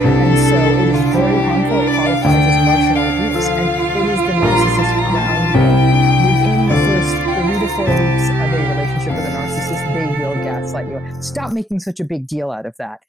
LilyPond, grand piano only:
\new Staff \with { instrumentName = "Grand piano" } { \time 6/8 \key c \mixolydian \tempo 4. = 52 <c, c>4. <g e' c''>4. | <d, d>4. <f f' a'>4. | <bes,, bes, g f' bes'>4. <c, c c' e' bes'>4. | <d, d c' f' a'>4. <c, c c' e' c''>4. |
<f,, f,>4. <c' f' a'>4. | }